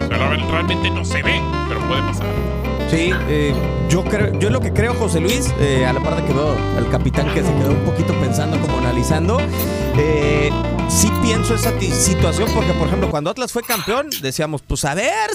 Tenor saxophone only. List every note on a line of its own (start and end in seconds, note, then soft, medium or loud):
0.13 0.39 D#4 medium
0.41 0.57 E4 medium
0.56 0.68 F4 medium
0.68 0.94 E4 medium
1.10 1.17 C4 medium
1.24 1.50 E4 medium
1.52 1.68 F4 loud
1.66 1.81 G4 medium
1.80 2.08 F4 loud
2.23 2.65 G#3 medium
2.64 2.78 C4 medium
2.79 3.05 D4 medium
3.07 4.58 C4 medium
4.91 5.04 B3 medium
5.06 5.21 A3 medium
5.19 5.47 B3 medium
5.48 5.78 C4 medium
5.76 6.03 E4 medium
6.04 6.32 D4 medium
6.31 6.45 F4 loud
6.45 6.97 G4 medium
7.15 7.30 A3 medium
7.29 7.43 G3 medium
7.43 7.73 A3 medium
7.71 8.01 B3 medium
7.99 8.29 C4 loud
8.27 8.56 A#3 medium
8.55 8.68 D4 medium
8.69 9.21 E4 medium
9.38 9.44 D4 medium
9.53 9.66 C4 medium
9.65 9.95 D4 medium
9.93 10.21 E4 medium
10.21 10.48 G4 loud
10.50 10.63 E4 loud
10.63 10.79 D4 medium
10.77 11.08 E4 loud
11.06 11.36 F4 medium
11.35 11.62 G#4 loud
11.63 11.76 B3 loud
11.90 12.06 B3 loud
12.05 12.48 C4 loud
12.47 12.60 E4 loud
12.61 12.87 C4 loud
12.91 13.06 B3 medium
13.05 13.12 A3 medium